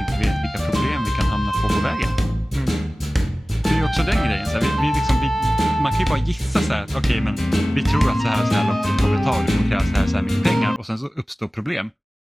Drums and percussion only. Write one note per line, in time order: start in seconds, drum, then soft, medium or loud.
0.08 kick medium
0.08 snare soft
0.08 closed hi-hat medium
0.23 kick loud
0.23 snare soft
0.23 closed hi-hat medium
0.56 snare soft
0.56 closed hi-hat medium
0.72 snare loud
0.72 closed hi-hat medium
1.05 snare soft
1.05 closed hi-hat medium
1.21 kick loud
1.21 closed hi-hat medium
1.53 snare soft
1.53 closed hi-hat medium
1.69 snare loud
1.69 closed hi-hat medium
2.03 kick medium
2.03 snare soft
2.03 closed hi-hat medium
2.18 kick loud
2.18 closed hi-hat medium
2.51 snare soft
2.51 closed hi-hat medium
2.67 snare medium
2.67 closed hi-hat medium
3.00 snare soft
3.00 closed hi-hat medium
3.16 kick loud
3.16 snare soft
3.16 closed hi-hat medium
3.49 snare soft
3.49 closed hi-hat medium
3.64 snare loud
3.64 closed hi-hat medium
3.96 kick medium
3.96 snare soft
3.96 closed hi-hat medium
4.12 kick loud
4.12 closed hi-hat medium
4.45 snare soft
4.45 closed hi-hat medium
4.61 snare medium
4.61 closed hi-hat medium
4.94 snare soft
4.94 closed hi-hat medium
5.09 kick loud
5.09 closed hi-hat medium
5.42 snare soft
5.42 closed hi-hat medium
5.58 snare loud
5.58 closed hi-hat medium
5.91 snare soft
5.91 closed hi-hat medium
6.06 kick medium
6.06 snare soft
6.06 closed hi-hat medium
6.39 snare soft
6.39 closed hi-hat medium
6.54 snare loud
6.54 closed hi-hat medium
6.88 snare soft
6.88 closed hi-hat medium
7.04 kick loud
7.04 closed hi-hat medium
7.37 snare soft
7.37 closed hi-hat soft
7.52 snare loud
7.52 closed hi-hat medium
7.85 kick medium
7.85 snare soft
7.85 closed hi-hat medium
8.01 kick loud
8.01 snare soft
8.01 closed hi-hat medium
8.34 snare soft
8.34 closed hi-hat medium
8.50 snare medium
8.50 closed hi-hat medium
8.83 snare soft
8.83 closed hi-hat medium
8.99 kick loud
8.99 closed hi-hat medium
9.32 snare soft
9.32 closed hi-hat medium
9.47 snare loud
9.47 closed hi-hat medium
9.80 kick medium
9.80 snare soft
9.80 closed hi-hat soft
9.95 kick medium
9.95 closed hi-hat medium
10.29 snare soft
10.29 closed hi-hat medium
10.45 snare loud
10.45 closed hi-hat medium